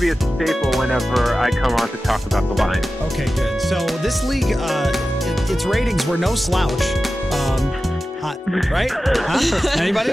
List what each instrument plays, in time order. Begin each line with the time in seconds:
Already playing: synth keys G#3 C#4 E4 F#4 B4
0.11 fingered electric bass A1, closed hi-hat
0.21 fingered electric bass B1, synth keys A3 C#4 E4 F#4 B4, kick, closed hi-hat, tambourine
0.47 alto saxophone C#5, clap, closed hi-hat, tambourine
0.64 fingered electric bass A1, kick, closed hi-hat
0.73 fingered electric bass B1, snare, clap, closed hi-hat, tambourine
0.99 fingered electric bass A1, synth keys A3 C#4 E4 B4 G#5, alto saxophone B4, closed hi-hat, tambourine
1.16 kick, snare, closed hi-hat
1.26 alto saxophone B4, closed hi-hat, tambourine
1.52 fingered electric bass A1, kick, closed hi-hat
1.69 closed hi-hat
1.78 alto saxophone A4, snare, clap, closed hi-hat, tambourine
2.05 fingered electric bass G#1, kick, open hi-hat, tambourine
2.22 fingered electric bass E1, closed hi-hat
2.31 fingered electric bass F#1, synth keys G#3 E4 F#4 G#4 B4, kick, closed hi-hat, tambourine
2.37 synth keys A3
2.57 fingered electric bass E1, alto saxophone C#5, kick, clap, closed hi-hat, tambourine
2.74 kick, closed hi-hat
2.84 muted fingered electric bass stroke, snare, clap, closed hi-hat, tambourine
3.01 fingered electric bass F#1
3.09 fingered electric bass E1, synth keys G#3 C#4 E4 F#4 B4, alto saxophone B4, closed hi-hat, tambourine
3.27 kick, snare, closed hi-hat
3.36 alto saxophone C#5, kick, closed hi-hat, tambourine
3.63 fingered electric bass E2, closed hi-hat
3.80 closed hi-hat
3.89 alto saxophone D#5, muted fingered electric bass stroke, snare, clap, closed hi-hat, tambourine
4.06 fingered electric bass B1
4.15 kick, open hi-hat, tambourine
4.32 fingered electric bass A1, closed hi-hat
4.42 fingered electric bass B1, synth keys A3 C#4 E4 F#4 B4, kick, closed hi-hat, tambourine
4.68 alto saxophone C#5, clap, closed hi-hat, tambourine
4.85 fingered electric bass A1, kick, closed hi-hat
4.94 fingered electric bass B1, snare, clap, closed hi-hat, tambourine
5.20 fingered electric bass A1, synth keys A3 C4 E4 B4 G#5, alto saxophone B4, closed hi-hat, tambourine
5.27 synth keys C#4
5.38 kick, snare, closed hi-hat
5.47 alto saxophone B4, closed hi-hat, tambourine
5.73 fingered electric bass A1, kick, closed hi-hat
5.90 closed hi-hat
6.00 alto saxophone A4, snare, clap, closed hi-hat, tambourine
6.26 fingered electric bass G#1, kick, open hi-hat, tambourine
6.43 fingered electric bass E1, closed hi-hat
6.52 fingered electric bass F#1, synth keys A3 E4 F#4 G#4 B4, kick, closed hi-hat, tambourine
6.69 snare
6.78 fingered electric bass E1, alto saxophone C#5, kick, closed hi-hat, tambourine
6.95 kick, closed hi-hat
7.05 muted fingered electric bass stroke, snare, clap, closed hi-hat, tambourine
7.23 fingered electric bass F#1
7.30 fingered electric bass E1, synth keys B3 E4 F#4 G#4 C#5, alto saxophone B4, open hi-hat, tambourine
7.48 kick
7.58 alto saxophone F#4, kick, closed hi-hat, tambourine
7.84 fingered electric bass E2, closed hi-hat
8.01 closed hi-hat
8.63 fingered electric bass B1, kick, closed hi-hat
8.89 closed hi-hat
9.06 fingered electric bass C#2, kick, closed hi-hat
9.15 snare, clap, closed hi-hat
9.33 muted fingered electric bass stroke
9.42 fingered electric bass A1, closed hi-hat
9.58 kick, snare, closed hi-hat
9.68 closed hi-hat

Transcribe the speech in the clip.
be a staple whenever I come on to talk about the Lions. Okay, good. So this league, uh, it, its ratings were no slouch. Um, uh, right? Huh? Anybody?